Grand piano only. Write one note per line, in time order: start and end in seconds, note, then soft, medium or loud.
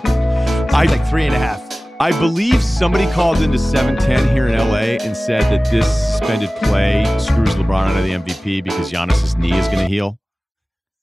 0.03 3.30 A3 medium
0.03 3.31 C#4 medium
0.03 3.32 E4 soft
0.09 0.15 A4 medium
0.16 3.35 B4 medium
2.76 2.93 E5 soft
2.76 2.93 G#5 medium
2.93 3.16 D#5 medium
2.93 3.16 F#5 medium
3.17 3.57 C#5 medium
3.17 3.56 E5 medium
3.31 6.58 G#3 medium
3.31 6.59 B3 medium
3.31 6.60 E4 medium
3.37 6.61 B4 medium
6.61 9.87 A3 medium
6.61 9.87 C#4 medium
6.61 9.87 E4 medium
6.67 9.87 B4 medium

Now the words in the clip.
So it's I- like three and a half. I believe somebody called into 710 here in LA and said that this suspended play screws LeBron out of the MVP because Giannis's knee is going to heal.